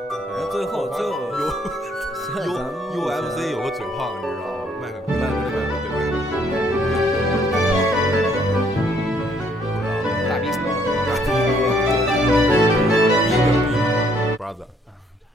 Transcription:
Already playing: oboe F#5
0.10 bassoon G2, clarinet B4, oboe E5, flute D6
0.30 flute C#6
0.50 clarinet B4, oboe E5, flute D6
0.69 flute E6
0.90 clarinet B4, oboe E5, flute D6
1.11 oboe D5, flute B5
1.31 bassoon A2, clarinet G4, oboe C#5, flute E6
1.51 flute D6
1.70 clarinet G4, oboe C#5, flute E6
1.91 flute F#6
2.13 clarinet G4, oboe C#5, flute E6
2.33 flute C#6
2.54 bassoon B2, clarinet F#4, oboe D5, flute D6
2.74 flute C#6
2.95 clarinet F#4, oboe D5, flute D6
3.16 flute E6
3.37 clarinet F#4, oboe D5, flute D6
3.59 flute F#5
3.79 bassoon A2, clarinet F#4, oboe D5, flute B5
4.22 bassoon C#3, clarinet F#4, oboe D5, flute A5
4.44 bassoon B2
4.65 bassoon C#3, clarinet E4, oboe C#5
4.86 bassoon A2
5.08 double bass section D2, cello section D2, timpani D3, viola section F#3 D4, clarinet A4, violin section A4 A5, oboe A4, flute D5
5.28 viola section F#3 D4, violin section G4 G5, clarinet G4, oboe G4, flute B4
5.49 cello section D2, double bass section D2, viola section F#3 D4, clarinet A4, violin section A4 A5, oboe A4, french horn section A4, flute D5
5.69 viola section F#3 D4, violin section B4 B5, clarinet B4, oboe B4, flute D5
5.88 cello section D2, double bass section D2, viola section F#3 D4, french horn section F#4, violin section A4, clarinet A4, oboe A4, flute D5
5.92 violin section A5
6.08 viola section F#3 D4, violin section F#4 F#5, clarinet F#4, oboe F#4, flute A4
6.29 double bass section E1, cello section E2, viola section A3 C#4, violin section E4 E5, oboe E4, clarinet E4, flute G4
6.50 viola section A3 C#4, violin section A4 A5, oboe A4, clarinet A4, flute C#5
6.70 double bass section E1, cello section E2, viola section A3 C#4, violin section G4 G5, french horn section G4, oboe G4, clarinet G4, flute C#5
6.92 viola section A3 C#4
7.12 double bass section E1, cello section E2, viola section A3 C#4, french horn section B4
7.32 viola section A3 C#4
7.52 double bass section F#1, cello section F#2, viola section A3 D4, french horn section A4, violin section D5 D6, clarinet D5, oboe D5, flute F#5
7.71 viola section A3 D4, violin section C#5 C#6, oboe C#5, clarinet C#5, flute E5
7.92 double bass section F#1, cello section F#2, viola section A3 D4, violin section B4 B5, oboe B4, clarinet B4, flute D5
8.12 viola section A3 D4, violin section A4 A5, oboe A4, clarinet A4, flute C#5
8.23 oboe C#5, clarinet C#5, violin section C#5 C#6, flute E5
8.33 double bass section G1, cello section G2, viola section B3 D4, french horn section B4, oboe B4, violin section B4 B5, clarinet B4, flute D5
8.54 viola section B3 D4, oboe G4, violin section G4 G5, clarinet G4, flute B4
8.75 double bass section A1, cello section A2, timpani A2, viola section A3 C#4, violin section E4 E5, oboe E4, clarinet E4, flute A4, french horn section A4
8.97 viola section A3 C#4
9.17 double bass section A1, cello section A2, viola section A3 C#4
9.38 viola section A3 C#4, violin section F#4 F#5, clarinet F#4, oboe F#4, flute A4
9.59 double bass section A1, cello section A2, viola section A3 C#4, violin section G4 G5, clarinet G4, oboe G4, flute B4
9.81 viola section A3 C#4, clarinet A4, violin section A4 A5, oboe A4, flute C#5
10.03 double bass section F#1, cello section F#2, viola section A3 D4, french horn section B4, violin section B4 B5, clarinet B4, oboe B4, flute D5
10.24 viola section A3 D4, clarinet A4, violin section A4 A5, oboe A4, flute C#5
10.44 double bass section F#1, cello section F#2, viola section A3 D4, clarinet B4, violin section B4 B5, oboe B4, flute D5
10.65 viola section A3 D4, clarinet C#5, violin section C#5 C#6, oboe C#5, flute E5
10.85 double bass section F#1, cello section F#2, viola section A3 D4, french horn section A4, clarinet B4, violin section B4 B5, oboe B4, flute D5
11.06 viola section A3 D4, clarinet A4, violin section A4 A5, oboe A4, flute C#5
11.26 double bass section B1, cello section B2, viola section G3 D4, french horn section G4, violin section D5 D6, clarinet D5, oboe D5, flute G5
11.47 viola section G3 D4, violin section C#5 C#6, clarinet C#5, oboe C#5, flute E5
11.67 double bass section B1, cello section B2, viola section G3 D4, clarinet D5, violin section D5 D6, oboe D5, flute G5
11.85 viola section G3 D4, violin section E5 E6, clarinet E5, oboe E5, flute G5
12.06 double bass section B1, cello section B2, viola section G3 D4, french horn section D4, violin section D5 D6, clarinet D5, oboe D5, flute G5
12.27 viola section G3 D4, violin section B4 B5, clarinet B4, oboe B4, flute D5
12.47 double bass section A1, cello section A2, timpani A2, viola section E3 C#4, french horn section F#4, oboe A4, clarinet A4, violin section A4 A5, flute C#5
12.68 clarinet G4, oboe G4, violin section G4 G5, flute B4
12.89 viola section E3 C#4, french horn section E4, violin section A4 A5, clarinet A4, oboe A4, flute C#5
13.09 violin section B4 B5, clarinet B4, oboe B4, flute D5
13.30 double bass section B1, cello section B2, viola section F#3 D4, french horn section D4, violin section F#4 F#5, oboe F#4, clarinet F#4, flute B4
13.51 oboe F#4, clarinet F#4, violin section F#4 F#5, flute A4
13.72 double bass section A1, cello section A2, viola section F#3 D4, french horn section F#4, violin section B4 B5, clarinet B4, oboe B4, flute D5
14.15 viola section F#3 D4, violin section A4 A5, clarinet A4, oboe A4, flute D5

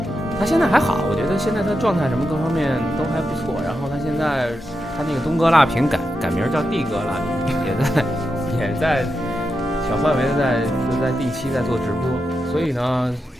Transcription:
0.05 tuba G1, euphonium A#3, french horn A#3, trumpet G4, cornet D#5
1.17 trumpet F4
1.54 tuba F#1, euphonium A#3, french horn C4, trumpet D#4, cornet E5
1.93 french horn A#3
2.31 tuba F1, euphonium A#3, trumpet D4, french horn D4, cornet F5
3.86 tuba F1, euphonium A3, cornet F5
4.64 tuba A#1, french horn A#3, euphonium A#3, trumpet D4, cornet F5
5.40 euphonium A#3, french horn D4, trumpet F4, cornet F5
5.79 french horn C4
6.15 french horn A#3, trumpet G4
6.54 french horn G3
6.90 tuba A1, french horn A3, euphonium C4, trumpet F4, cornet F5
7.29 french horn C4
7.65 french horn A3, trumpet C4, euphonium C4, cornet F5
8.04 french horn G3
8.41 french horn F3
9.14 tuba A#1, euphonium A#3, french horn D4, trumpet F4, cornet F5
9.52 trumpet G4
9.90 euphonium A3
10.27 trumpet F4
10.65 tuba C2, euphonium G3, french horn C4, trumpet E4, cornet C5
11.42 tuba F2, euphonium A3, french horn A3, trumpet F4, cornet C5
12.22 french horn C4
12.62 french horn D4

